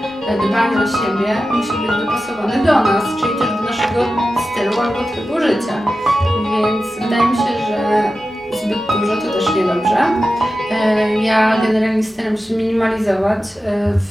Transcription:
0.03 C4 G#4
0.21 C#4 A#4
0.39 C4 G#4 C6
0.59 C4 G#4
0.76 F6
0.94 F#4 D#6
0.98 A#3
1.16 G#3 F4
1.35 C4 G#4
1.50 D4 G#4 D6
1.70 D4 A#4 D#6
1.89 D4 G#4 F6
2.08 B3 G#4 D6
2.48 A#3 F#4
2.67 G#3 F4
2.85 B3 G#4 D#6
3.05 D#4 G#4
3.23 C#4 A#4 D#6
3.41 D#4 G#4 D#6
3.62 B3 G#4
3.78 G#5
4.00 A#3 F#4
4.17 A#3 F4 A#5
4.36 B3 G#4 B5
4.55 B3 G#4
4.75 C#4 A#4
4.95 B3 G#4
5.13 B3 G#4
5.50 A#3 F#4
5.69 G#3 F4
5.87 B3 G#4 B5
6.06 C#4 G#4 C#6
6.26 C#4 A#4
6.44 C#4 G#4
6.63 B3 G#4 D#6
7.01 A#3 F#4
7.20 A#3 F4 C#6
7.38 C#4 G#4 G#5
7.58 C#4 G#4
7.77 C#4 A#4
7.96 C#4 G#4
8.15 B3 G#4
8.52 D#4 B4
8.72 C#4 A#4
8.89 B3 G#4 D#6
9.08 D#4 G#4
9.28 C#4 A#4
9.46 D#4 G#4 D#6
9.65 B3 G#4
9.85 G#5
10.03 A#3 F#4
10.22 A#3 F4 A#5
10.40 B3 G#4 B5
10.59 B3 G#4
10.78 C#4 A#4
10.96 B3 G#4
11.16 B3 G#4
11.53 A#3 F#4

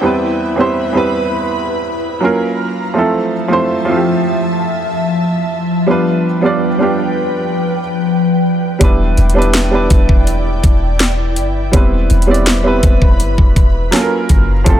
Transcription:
Already playing: E4
0.01 E2 G3 B3 C4 E4 B4 B5
0.06 B4
0.56 E2 G3 B3 C4 E4
0.60 C5
0.93 E2 G3 B3 C4 E4
0.97 B4
2.20 F#3 A#3 C#4 F4
2.25 A#4
2.94 F3 A3 C4 E4 E5 A5
2.98 A4
3.48 F3 A3 C4 E4
3.53 C5
3.85 F3 A3 C4 E4
3.90 F4
3.96 G4
5.86 G3 B3 D4 F4 B4 G5
5.91 B4
6.41 G3 B3 D4 F4
6.46 D5
6.78 G3 B3 D4 F4
6.83 G4
8.79 E1 G3 B3 D4 E4 D5 G5, kick, closed hi-hat
8.83 B4
9.17 E1, closed hi-hat
9.30 closed hi-hat
9.34 G3 B3 D4 E4
9.38 B4, closed hi-hat
9.54 snare, closed hi-hat
9.70 G3 B3 D4 E4
9.75 B4
9.90 E1, kick, closed hi-hat
10.09 kick
10.27 closed hi-hat
10.64 E1, kick, closed hi-hat
11.00 snare, closed hi-hat
11.36 G1, closed hi-hat
11.71 E1 G3 B3 C4 E4 B4 B5, kick, closed hi-hat
11.76 B4
12.10 E1, closed hi-hat
12.22 closed hi-hat
12.27 G3 B3 C4 E4
12.31 D5, closed hi-hat
12.46 snare, closed hi-hat
12.63 G3 B3 C4 E4
12.67 B4
12.83 E1, kick, closed hi-hat
13.02 kick
13.20 G1, closed hi-hat
13.38 E1, kick
13.56 kick, closed hi-hat
13.91 F#3 A#3 C#4 F4, snare, closed hi-hat
13.96 A4
14.02 A#4
14.29 F#1, kick, closed hi-hat
14.64 F1 F3 A3 C4 E4 E5 A5, kick, closed hi-hat
14.69 A4

